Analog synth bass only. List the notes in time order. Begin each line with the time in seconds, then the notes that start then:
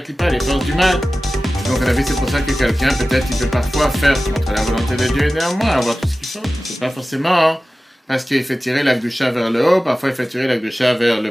0.30 G1
0.40 G1
0.51 G1
0.71 G1
0.82 G1
0.92 G1
1.13 G1
1.24 G1
1.34 G1
1.55 G2
1.65 G2
1.76 A1
1.96 G1
2.07 G1
2.17 A1
2.38 G1
2.48 G1
2.59 G1
2.80 G1
2.90 G1
3.01 G1
3.21 G1
3.32 G1
3.42 G1
3.63 G1
3.73 G1
3.84 G1
4.05 G1
4.15 G1
4.26 G1
4.46 G1
4.57 G1
4.67 G1
4.88 G2
4.99 G2
5.09 A1